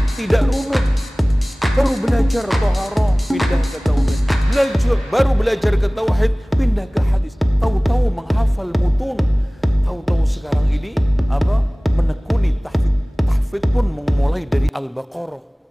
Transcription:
0.08 open hi-hat
0.19 closed hi-hat
0.30 kick, closed hi-hat
0.41 closed hi-hat, high conga
0.52 open hi-hat
0.63 closed hi-hat
0.75 kick, clap, closed hi-hat
0.86 closed hi-hat
0.97 open hi-hat
1.08 closed hi-hat
1.19 kick, closed hi-hat
1.30 closed hi-hat
1.41 open hi-hat
1.52 closed hi-hat
1.64 kick, clap, closed hi-hat
1.75 closed hi-hat
1.86 open hi-hat
1.97 closed hi-hat
2.08 kick, closed hi-hat, high conga
2.19 closed hi-hat, high conga
2.30 open hi-hat
2.41 closed hi-hat
2.52 kick, clap, closed hi-hat
2.64 closed hi-hat
2.75 open hi-hat
2.86 closed hi-hat
2.97 kick, closed hi-hat
3.08 closed hi-hat
3.19 open hi-hat
3.30 closed hi-hat, high conga
3.41 kick, clap, closed hi-hat
3.53 closed hi-hat, high conga
3.64 open hi-hat
3.75 closed hi-hat
3.86 kick, closed hi-hat
3.97 open hi-hat, high conga
4.08 kick, open hi-hat
4.19 closed hi-hat
4.30 kick, clap, closed hi-hat
4.41 closed hi-hat
4.53 open hi-hat
4.64 closed hi-hat
4.75 kick, crash
5.19 kick
5.64 kick
6.08 kick
6.52 kick
6.97 kick
7.41 kick
7.63 kick
7.86 kick
8.30 kick
8.75 kick
9.19 kick
9.63 kick
10.08 kick
10.52 kick
10.97 kick
11.19 kick
11.41 kick
11.86 kick
12.30 kick
12.75 kick
13.19 kick
13.63 kick
14.08 kick
14.52 kick

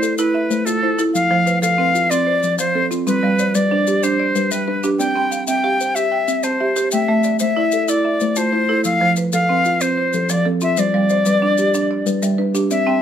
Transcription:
Already playing: E4 C5 D5
0.02 A4, maracas
0.18 E4 B4, maracas
0.34 E5
0.50 A3 C5, maracas
0.65 A3 F4 A4, maracas
0.83 E4 C5
0.99 E4 A4, maracas
1.14 F3 F5, maracas
1.31 F3 C5 F5
1.46 B4 C5, maracas
1.62 F3 A4 F5, maracas
1.78 C4 B4
1.95 F4, maracas
2.10 C4 D5, maracas
2.27 C5
2.43 F3, maracas
2.59 F3 C5 D5, maracas
2.75 C4 A4
2.91 C4 F4, maracas
3.07 G3 C4 B4, maracas
3.23 G3 D5 F5
3.39 C5 D5, maracas
3.55 G3 B4 D5, maracas
3.71 D4 C5
3.87 G4, maracas
4.03 D4 C5, maracas
4.20 D5
4.35 G3 B4, maracas
4.51 G3 B4 E5, maracas
4.68 D4 B4
4.83 D4 G4, maracas
4.99 C4 D5 G5, maracas
5.16 C4 G5 B5
5.31 F5 G5, maracas
5.47 C4 E5 G5, maracas
5.64 G4 F5
5.80 C5, maracas
5.95 G4 E5, maracas
6.12 G5
6.28 C4 E5, maracas
6.43 C4 C5 A5, maracas
6.60 G4 E5
6.76 G4 C5, maracas
6.91 A3 E5 G5, maracas
7.08 A3 E5 G5
7.23 D5, maracas
7.39 A3 C5 E5, maracas
7.57 E4 D5
7.72 A4, maracas
7.88 E4 D5, maracas
8.05 E5
8.20 A3 C5, maracas
8.36 A3 F4 C5, maracas
8.52 E4 C5
8.69 E4 A4
8.84 F3 F5 E6, maracas
9.01 F3 C5 F5
9.16 B4, maracas
9.33 F3 A4 F5, maracas
9.49 C4 B4
9.65 F4, maracas
9.81 C4 C5, maracas
9.97 C5
10.13 F3 A4, maracas
10.29 F3 D5, maracas
10.45 C4 A4
10.61 C4 F4 E5, maracas
10.77 G3 C5 D5, maracas
10.94 G3 D5 F5
11.09 C5 D5, maracas
11.25 G3 B4, maracas
11.42 D4
11.58 G4, maracas
11.74 D4, maracas
11.91 D5
12.06 G3 B4, maracas
12.22 G3 E5, maracas
12.38 D4 B4
12.55 D4 G4, maracas
12.71 C4 D5 E5, maracas
12.87 C4 G5 A5

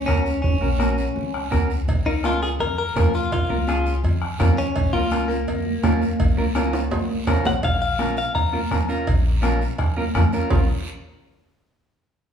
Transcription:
0.06 C#2 C#4 F#4 A#4, bombo low, bombo rim, high conga, short guiro
0.26 short guiro
0.42 F#1 C#4, bombo low, high conga, low conga, long guiro
0.61 A#1 C#4 F#4 A#4, high conga
0.79 C#4 F#4 A#4, bombo rim, high conga, short guiro
0.98 short guiro
1.16 C#2, high conga, low conga, long guiro
1.34 bombo rim
1.51 C#2 C#4 F#4 A#4, bombo low, bombo rim, high conga, short guiro
1.70 short guiro
1.88 A#1, bombo low, cowbell, high conga, long guiro
2.06 C#2 C#4 D#4 F4 A#4
2.23 C#4 F4 A#4, bombo rim, cowbell, high conga, short guiro
2.42 G#4, short guiro
2.60 F2 A#4, cowbell, high conga, low conga, long guiro
2.78 A#4
2.96 F2 C#4 F4 A#4, bombo low, bombo rim, cowbell, high conga, low timbale, short guiro
3.14 F4, short guiro
3.32 A#1 F4, bombo low, cowbell, high conga, low conga, long guiro
3.49 C#2 C#4 F4 A#4, high conga
3.67 C#4 F4 G#4, bombo rim, cowbell, high conga, short guiro
3.86 short guiro
4.03 F2, cowbell, high conga, low conga, long guiro
4.22 bombo rim
4.39 F2 C#4 F4 A#4, bombo low, bombo rim, cowbell, high conga, low conga, low timbale, short guiro
4.58 C#4, short guiro
4.76 A#1, bombo low, cowbell, high conga, long guiro
4.93 C#2 C#4 F4 A#4, high conga
5.11 C#4 F4 A#4, bombo rim, cowbell, high conga, short guiro
5.28 A#3, short guiro
5.47 F2, cowbell, high conga, low conga, long guiro
5.66 high conga
5.83 F2 C#4 F4 A#4, bombo low, bombo rim, cowbell, high conga, low timbale, short guiro
6.02 short guiro
6.19 A#1, bombo low, cowbell, high conga, long guiro
6.37 C#2 C#4 F4 A#4, high conga
6.55 C#4 F4 A#4, bombo rim, cowbell, high conga, high timbale, short guiro
6.73 high timbale, short guiro
6.91 F2, cowbell, high conga, low timbale, long guiro
7.09 C#2
7.27 C2 C#4 F4 A#4, bombo low, bombo rim, cowbell, low conga, low timbale, short guiro
7.45 A#1 F#5, low conga, low timbale, short guiro
7.63 A#1 F5, bombo low, cowbell, high conga, long guiro
7.82 F5
7.99 C#4 F4 A#4, bombo rim, high conga, short guiro
8.17 F5, short guiro
8.35 F2 A#5, bombo low, cowbell, long guiro
8.53 C#4 F4 A#4, high conga
8.71 F2 C#4 F4 A#4, bombo low, bombo rim, high conga, short guiro
8.89 C#4 F4 A#4, short guiro
9.07 A#1, bombo low, cowbell, long guiro
9.42 C#4 F4 A#4, bombo rim, high conga, short guiro
9.61 short guiro
9.78 F2, bombo low, bombo rim, cowbell, high conga, long guiro
9.97 C#4 F4 A#4, high conga
10.15 F2 C#4 F4 A#4, bombo low, bombo rim, high conga, low conga, short guiro
10.32 C#4 F4 A#4, short guiro
10.50 A#1 C#4 F4 A#4, bombo low, low conga, low timbale, long guiro

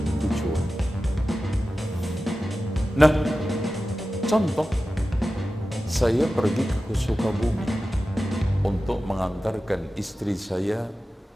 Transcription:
Already playing: D2 G3 G4 A#4 D5
0.06 G2, closed hi-hat, high conga, low conga
0.20 A#2, closed hi-hat
0.31 snare, closed hi-hat
0.45 G1
0.55 F1 G2, closed hi-hat, high conga, low conga
0.69 closed hi-hat
0.79 C5, kick, closed hi-hat
0.94 G2
1.04 G2, kick, closed hi-hat
1.17 C3, kick
1.28 F3, snare, closed hi-hat
1.43 G2, snare
1.53 A2, kick, closed hi-hat
1.67 G2
1.78 A2, closed hi-hat
1.92 F2
2.02 snare, closed hi-hat
2.17 G3, closed hi-hat
2.26 F3, snare, closed hi-hat
2.41 G2, snare
2.51 A2, closed hi-hat
2.66 G2
2.76 A2, kick, closed hi-hat
3.00 C3, kick, closed hi-hat
3.14 kick
3.25 F3, snare, closed hi-hat
3.40 G2, snare
3.49 A2, snare, closed hi-hat
3.64 G3, snare, closed hi-hat
3.74 A2, closed hi-hat
3.88 G2, closed hi-hat
3.98 G3, closed hi-hat
4.13 G2, closed hi-hat
4.23 snare, closed hi-hat
4.38 G2
4.48 G2, closed hi-hat
4.62 closed hi-hat
4.72 kick, closed hi-hat
4.87 G2
4.97 G2, kick, closed hi-hat
5.12 C3, kick
5.22 F3, snare, closed hi-hat
5.36 G2, snare
5.47 A2
5.60 G2
5.71 A2, closed hi-hat
5.85 F2
5.96 kick, closed hi-hat
6.10 G3
6.20 F3, snare, closed hi-hat
6.35 G2, snare
6.45 A2, snare, closed hi-hat
6.59 G2, snare, closed hi-hat
6.69 A2, kick, closed hi-hat
6.94 C3, kick, closed hi-hat
7.08 kick
7.19 F3, snare, closed hi-hat
7.33 G2, snare
7.42 A2, kick, closed hi-hat
7.58 G3
7.67 A2, snare, closed hi-hat
7.82 G2, snare
7.92 G2, kick, closed hi-hat
8.07 G2
8.17 snare, closed hi-hat
8.31 F2, snare, closed hi-hat
8.41 G1 G2, kick, impact

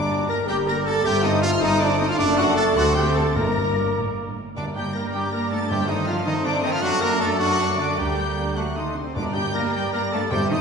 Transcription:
Already playing: G1 G2 G3 D4 D5 A#5 D6
0.11 A#3 G4
0.27 A#3 G4 A#4 A#5 A#6
0.47 G1 G2 G3 A#3 G4 D5 G5 A#5 G6
0.66 A#3 G4 A#4 A#5 A#6
0.85 A#3 G4 A4 A5 A6
1.04 G1 G2 A3 C4 G4 A4 C5 G5 A5 G6
1.23 C4 D#4 A4 D#5 D#6
1.42 C4 F4 A4 F5 F6
1.61 G1 G2 C4 D#4 A4 D#5 D#6
1.79 C4 D4 A4 D5 D6
1.99 C4 D#4 A4 D#5 D#6
2.09 F4 F5 F6
2.18 F#1 F#2 A3 D4 A4 D5 A5 D6
2.37 F#4 F#5 F#6
2.56 A4 A5 A6
2.76 D2 A3 C4 F#4 A4 D5 F#5 C6 F#6
2.95 G4 G5 G6
3.15 A4 A5 A6
3.35 G1 G2 A#3 A#4 D5 A#5 A#6
3.96 A2
4.17 G2
4.36 A2
4.56 G2 D3 G3 A#3 D4 A#4 D5 A#5 D6
4.75 G3 G4 G5 G6
4.95 A#3 D4 A#4 A#5 A#6
5.13 G3 D4 G4 G5 G6
5.32 A#3 A#4 A#5 A#6
5.51 A3 A#3 D4 A4 A5 A6
5.69 G2 G3 A3 G4 A4 C5 G5 A5 G6
5.88 D#3 D#4 D#5 D#6
6.06 F3 A3 C4 F4 F5 F6
6.25 D#3 C4 D#4 D#5 D#6
6.44 D3 D4 D5 D6
6.62 D#3 A3 C4 D#4 D#5 D#6
6.72 F3 F4 F5 F6
6.82 F#2 F#3 D4 F#4 D5 F#5 F#6
7.00 A#3 A#4 A#5 A#6
7.19 A3 D4 A4 A5 A6
7.38 F#3 F#4 F#5 F#6
7.77 D3 A3 D4 D5 D6
7.97 D2 G3 D4 G4 A#4 G5 A#5 G6
8.37 A#3 D4
8.57 F#3 A3 F#4 A4 F#5 A5 F#6
8.76 D#3 D#4 D#5 C6 D#6
8.95 C3 A3 C4 D4 C5 C6 D6
9.15 G2 D3 G3 A#3 D4 A#4 D5 A#5 D6
9.34 G3 G4 G5 G6
9.54 A#3 D4 A#4 A#5 A#6
9.73 G3 G4 D5 G5 G6
9.92 A#3 A#4 A#5 A#6
10.12 A3 A#3 D4 A4 A5 A6
10.31 G2 G3 A3 C4 G4 C5 G5 A5 G6
10.50 D#3 D#4 D#5 D#6

